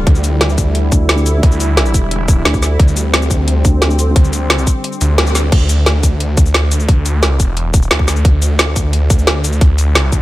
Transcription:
Already playing: analog synth pad D3 G3
0.07 detuned saw bass D2, analog synth pad E4, kick, closed hi-hat
0.15 cabasa
0.24 closed hi-hat, cabasa
0.41 snare, closed hi-hat
0.49 cabasa
0.58 kick, closed hi-hat, cabasa
0.75 closed hi-hat
0.92 wobble bass D2, kick, closed hi-hat, cabasa
1.09 snare, closed hi-hat
1.18 cabasa
1.26 closed hi-hat, cabasa
1.43 detuned saw bass D2, kick, closed hi-hat
1.52 cabasa
1.60 closed hi-hat, cabasa
1.77 snare, closed hi-hat
1.86 cabasa
1.94 detuned saw bass E1, kick, closed hi-hat, cabasa
2.11 closed hi-hat
2.28 kick, closed hi-hat, cabasa
2.45 wobble bass D2, snare, closed hi-hat
2.54 kick, cabasa
2.63 snare, closed hi-hat, cabasa
2.80 detuned saw bass D2, analog synth pad C4, kick, closed hi-hat
2.88 cabasa
2.97 closed hi-hat, cabasa
3.14 snare, closed hi-hat
3.22 cabasa
3.31 kick, closed hi-hat, cabasa
3.48 closed hi-hat
3.65 wobble bass D2, kick, closed hi-hat, cabasa
3.82 snare, closed hi-hat
3.90 cabasa
3.99 closed hi-hat, cabasa
4.16 detuned saw bass D2, kick, closed hi-hat
4.24 cabasa
4.33 closed hi-hat, cabasa
4.50 snare, closed hi-hat
4.59 cabasa
4.67 kick, closed hi-hat, cabasa
4.84 closed hi-hat
4.93 cabasa
5.01 detuned saw bass D2, closed hi-hat, cabasa
5.18 snare, closed hi-hat
5.27 cabasa
5.35 snare, closed hi-hat, cabasa
5.52 detuned saw bass D2, kick, closed hi-hat, crash
5.69 closed hi-hat, cabasa
5.86 snare, closed hi-hat, cabasa
6.03 kick, closed hi-hat, cabasa
6.20 closed hi-hat
6.37 detuned saw bass D2, kick, closed hi-hat, cabasa
6.46 cabasa
6.54 snare, closed hi-hat
6.71 closed hi-hat, cabasa
6.80 cabasa
6.88 detuned saw bass D2, kick, closed hi-hat
7.06 closed hi-hat, cabasa
7.23 snare, closed hi-hat, cabasa
7.40 detuned saw bass E1, kick, closed hi-hat, cabasa
7.57 closed hi-hat
7.74 kick, closed hi-hat, cabasa
7.82 cabasa
7.91 detuned saw bass D2, snare, closed hi-hat
7.99 kick
8.08 snare, closed hi-hat, cabasa
8.16 cabasa
8.25 detuned saw bass D2, kick, closed hi-hat
8.42 closed hi-hat, cabasa
8.59 snare, closed hi-hat, cabasa
8.76 kick, closed hi-hat, cabasa
8.93 closed hi-hat
9.10 detuned saw bass D2, kick, closed hi-hat, cabasa
9.19 cabasa
9.27 snare, closed hi-hat
9.44 closed hi-hat, cabasa
9.53 cabasa
9.61 detuned saw bass D2, kick, closed hi-hat
9.78 closed hi-hat, cabasa
9.95 snare, closed hi-hat, cabasa
10.12 detuned saw bass D2, kick, closed hi-hat, cabasa

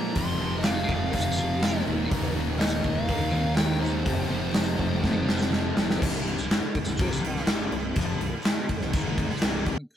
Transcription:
Already playing: fingered electric bass A#2, distorted electric guitar A#2 F3 A#3, lead electric guitar A#5
0.15 fingered electric bass F1, distorted electric guitar F2 C3 F3, lead electric guitar C6, kick, open hi-hat
0.39 fingered electric bass F1, distorted electric guitar F2 C3 F3
0.58 lead electric guitar D#5, clap
0.64 distorted electric guitar F2 C3 F3, lead electric guitar F5, snare, open hi-hat
0.88 fingered electric bass F1, distorted electric guitar F2 C3 F3, kick
1.12 fingered electric bass F1, distorted electric guitar F2 C3 F3, lead electric guitar F5, kick, open hi-hat
1.36 distorted electric guitar F2 C3 F3
1.61 distorted electric guitar F2 C3 F3, snare, clap, open hi-hat
1.85 fingered electric bass D#1, distorted electric guitar D#2 A#2 D#3
2.10 fingered electric bass D#1, distorted electric guitar D#2 A#2 D#3, kick, open hi-hat
2.35 distorted electric guitar D#2 A#2 D#3
2.59 distorted electric guitar D#2 A#2 D#3, lead electric guitar D#5, snare, clap, open hi-hat
2.83 fingered electric bass D#1, distorted electric guitar D#2 A#2 D#3, kick
2.93 lead electric guitar F5
3.08 distorted electric guitar D#2 A#2 D#3, fingered electric bass D#2, kick, open hi-hat
3.31 distorted electric guitar D#2 A#2 D#3
3.56 distorted electric guitar D#2 A#2 D#3, lead electric guitar G5, snare, clap, open hi-hat
3.79 distorted electric guitar D#2 A#2 D#3, lead electric guitar C5
4.04 fingered electric bass F1, distorted electric guitar F2 C3 F3, kick, open hi-hat
4.28 fingered electric bass F1, distorted electric guitar F2 C3 F3
4.53 distorted electric guitar F2 C3 F3, snare, clap, open hi-hat
4.79 fingered electric bass F1, distorted electric guitar F2 C3 F3, kick
5.03 fingered electric bass F1, distorted electric guitar F2 C3 F3, kick, snare
5.27 distorted electric guitar F2 C3 F3, snare
5.41 snare
5.51 distorted electric guitar F2 C3 F3, snare, clap
5.76 fingered electric bass F1, distorted electric guitar F2 C3 F3, snare
5.90 snare
6.01 fingered electric bass C1, distorted electric guitar C2 G2 C3, kick, crash
6.28 crash
6.39 fingered electric bass C1, distorted electric guitar C2 G2
6.50 fingered electric bass G1, distorted electric guitar G2 D3, snare, clap, crash
6.63 muted fingered electric bass stroke, muted distorted electric guitar stroke
6.74 muted distorted electric guitar stroke, muted fingered electric bass stroke, kick, crash
6.87 fingered electric bass C1, distorted electric guitar C2 G2, snare
6.99 fingered electric bass C1, distorted electric guitar C2 G2 C3, kick, crash
7.24 fingered electric bass C1, distorted electric guitar C2 G2, crash
7.36 snare
7.47 fingered electric bass G1, distorted electric guitar G2 D3 G3, snare, clap, crash
7.71 fingered electric bass C1, distorted electric guitar C2 G2, crash
7.96 fingered electric bass F1, distorted electric guitar F2 C3 F3, kick, crash
8.20 fingered electric bass C1, distorted electric guitar C2 G2, crash
8.44 snare, clap, crash
8.69 kick, crash
8.81 fingered electric bass C1, distorted electric guitar C2 G2, snare
8.93 fingered electric bass G#1, distorted electric guitar G#2 D#3 G#3, kick, crash
9.18 kick, crash
9.30 muted fingered electric bass stroke, muted distorted electric guitar stroke, snare
9.41 fingered electric bass C1, distorted electric guitar C2 G2 C3, snare, clap, crash
9.66 kick, crash

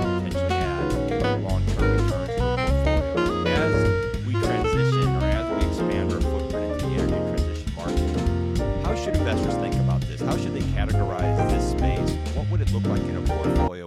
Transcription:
Already playing: upright piano F#3 B3 F4 A#4 D#5
0.01 upright bass F#2, tenor saxophone F4, ride
0.20 tenor saxophone G#3
0.31 upright bass F2, tenor saxophone C#4, hi-hat pedal, ride
0.49 tenor saxophone F#4, snare, ride
0.61 upright bass C#2, ride
0.65 tenor saxophone F4
0.78 upright piano D#3 G#3 C#4 F#4 B4
0.90 upright bass A#1, hi-hat pedal, ride
0.95 tenor saxophone C#4
1.08 tenor saxophone A#3, ride
1.20 upright bass G#1, upright piano F3 A#3 D#4 G#4 C#5, ride
1.24 tenor saxophone B3
1.48 upright bass F#1, hi-hat pedal, ride
1.67 snare, ride
1.78 upright bass G#1, upright piano D#3 G#3 C#4 F#4 B4, tenor saxophone A#4, ride
1.97 tenor saxophone F4, snare
2.08 upright bass A#1, tenor saxophone C#4, hi-hat pedal, ride
2.26 tenor saxophone A#3, ride
2.37 upright bass B1, tenor saxophone B3, ride
2.57 tenor saxophone C4
2.67 upright bass C#2, tenor saxophone C#4, hi-hat pedal, ride
2.85 tenor saxophone D#4, kick, ride
2.96 upright bass D#2, ride
3.00 tenor saxophone C#4
3.14 upright piano F3 A#3 D#4 G#4 C#5, tenor saxophone F4
3.25 upright bass F2, hi-hat pedal, ride
3.30 tenor saxophone G#4
3.44 upright piano F3 A#3 D#4 G#4 C#5, tenor saxophone B4
3.55 upright bass G#2, tenor saxophone A#4, snare, ride
3.72 upright piano F3 A#3 D#4 G#4 C#5, kick
3.84 upright bass F#2, hi-hat pedal, ride
3.94 upright bass C#2
4.02 upright bass A#1, ride
4.14 upright bass G#2, ride
4.34 tenor saxophone F4
4.42 upright bass A#2, upright piano F3 A#3 D#4 G#4 C#5, hi-hat pedal, ride
4.46 tenor saxophone F#4
4.61 tenor saxophone A4, kick, ride
4.72 upright bass C3, ride
4.77 tenor saxophone A#4
4.92 tenor saxophone G#4
5.02 upright bass C2, hi-hat pedal, ride
5.06 tenor saxophone F#4
5.20 tenor saxophone D#4, ride
5.31 upright bass D#2, ride
5.36 tenor saxophone E4
5.49 upright piano G#3 C4 D#4 E4 A#4
5.61 upright bass E2, hi-hat pedal, ride
5.78 upright piano F3 A#3 D#4 G#4 C5, muted upright bass stroke, ride
5.91 upright bass F2, ride
6.09 snare
6.20 upright bass D2, upright piano G4 C5, hi-hat pedal, ride
6.24 upright piano C4 G#4
6.39 ride
6.50 upright bass D#2, upright piano D#4 G#4 C5 D#5, ride
6.69 upright piano D4 D5
6.79 upright bass C2, hi-hat pedal, ride
6.83 upright piano C4 G4 G#4 C5
6.96 upright piano C3 F3 A#3 D#4, snare
7.08 upright bass F2, upright piano D#4 G#4 C5 D#5, ride
7.37 upright bass D#2, hi-hat pedal, ride
7.55 ride
7.66 upright bass D2, ride
7.78 snare
7.85 upright piano D3 G3 C4 F4, muted upright bass stroke, snare
7.96 upright bass D#2, hi-hat pedal, ride
8.07 snare
8.14 upright piano C3 F3 A#3 F4, snare, ride
8.26 upright bass F2, ride
8.55 upright bass A#1, upright piano D4 A#4 D5, hi-hat pedal, ride
8.60 upright piano G4
8.65 upright bass G1
8.75 upright bass F1
8.85 upright bass D2, ride
8.89 upright piano F4 A#4 D5 F5
9.06 upright piano D#4 D#5
9.14 upright bass F2, hi-hat pedal, ride
9.19 upright piano D4 G4 A#4 D5
9.31 upright piano A#2 D#3 G#3 C4, ride
9.43 upright bass A#1, ride
9.48 upright piano F4 A#4 D5 F5
9.72 upright bass C2, hi-hat pedal, ride
9.90 ride
10.02 upright bass A#1, ride
10.19 upright piano C3 F3 A#3 D4
10.31 upright bass G1, hi-hat pedal, ride
10.60 upright bass F1, snare, ride
10.79 kick
10.89 upright bass G1, upright piano F4, hi-hat pedal, ride
10.93 upright piano G#4 C5 F5
11.19 upright bass G#1, upright piano G#4 G#5, ride
11.23 upright piano D#5 F5
11.37 upright piano C3 F3 A#3 D#4 G4 C5 D#5 G5
11.49 upright bass A#1, upright piano F4 G#4 C5 F5, hi-hat pedal, ride
11.78 upright bass C2, upright piano C5 D#5 G5, ride
11.82 upright piano G4
11.88 upright bass G#1
11.96 upright bass F1, upright piano C3 F3 A#3 D#4, ride
12.07 upright bass D#2, hi-hat pedal, ride
12.26 snare, ride
12.37 upright bass G#2
12.55 kick
12.66 upright bass G2, hi-hat pedal, ride
12.84 upright piano C3 F3 A#3 D4, ride
12.96 upright bass F2, ride
13.25 upright bass D#2, hi-hat pedal, ride
13.29 upright piano G4 A#4 D5 G5
13.43 upright piano C3 F3 A#3 D4, ride
13.55 upright bass D2, upright piano A#4 F5 G5 A#5, ride

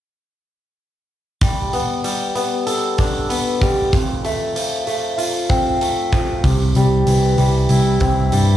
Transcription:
1.41 steel-string acoustic guitar G3, kick, open hi-hat
1.73 steel-string acoustic guitar B3, open hi-hat
2.04 steel-string acoustic guitar G3, open hi-hat
2.35 steel-string acoustic guitar B3, open hi-hat
2.67 steel-string acoustic guitar A4, open hi-hat
2.98 steel-string acoustic guitar D4, kick, open hi-hat
3.30 steel-string acoustic guitar B3, open hi-hat
3.61 steel-string acoustic guitar G3, kick, open hi-hat
3.93 steel-string acoustic guitar F2, kick, open hi-hat
4.25 steel-string acoustic guitar A3, open hi-hat
4.56 steel-string acoustic guitar F3, open hi-hat
4.87 steel-string acoustic guitar A3, open hi-hat
5.18 steel-string acoustic guitar F4, open hi-hat
5.49 steel-string acoustic guitar C4, kick, open hi-hat
5.81 steel-string acoustic guitar A3, open hi-hat
6.12 steel-string acoustic guitar F3, kick, open hi-hat
6.44 picked electric bass C2, steel-string acoustic guitar C3, kick, open hi-hat
6.75 picked electric bass C2, steel-string acoustic guitar G3, open hi-hat
7.07 picked electric bass C2, steel-string acoustic guitar E3, open hi-hat
7.38 picked electric bass C2, steel-string acoustic guitar G3, open hi-hat
7.69 picked electric bass C2, steel-string acoustic guitar E4, open hi-hat
8.00 picked electric bass C2, steel-string acoustic guitar C4, kick, open hi-hat
8.32 picked electric bass G2, steel-string acoustic guitar G3, open hi-hat

